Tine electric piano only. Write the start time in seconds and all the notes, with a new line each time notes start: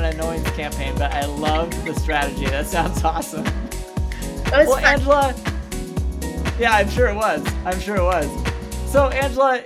0.21 D#3 F#3 A#3 B3 G#4
1.36 D#3 F#3 A#3 B3 D#4
2.21 D#3 F#3 G#3 B3 D#4
3.36 D#3 F#3 G#3 B3 G#4
4.21 E3 F#3 A#3 C#4 G#4
5.71 E3 F#3 B3 C#4 F#4
6.21 E3 F#3 B3 C#4 D#4
7.36 E3 F#3 B3 C#4 F#4
8.21 D#3 F#3 A#3 B3 G#4